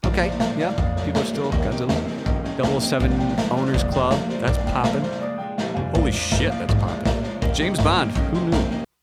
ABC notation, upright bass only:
X:1
M:4/4
L:1/8
Q:1/4=163
K:Bbmix
V:1 name="Upright bass" clef=bass
B,,,3 z F,,3 z | E,, z E,, z _D,, z C,, z | B,,,3 z F,,,3 z | B,,,3 z4 z |
B,, z G,, z A,, z B,, z | E,, z G,, z E,, z C,, z |]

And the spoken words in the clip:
Okay, yep. People are still Godzilla's. 007 Owners Club. That's popping. Holy shit, that's popping. James Bond. Who knew?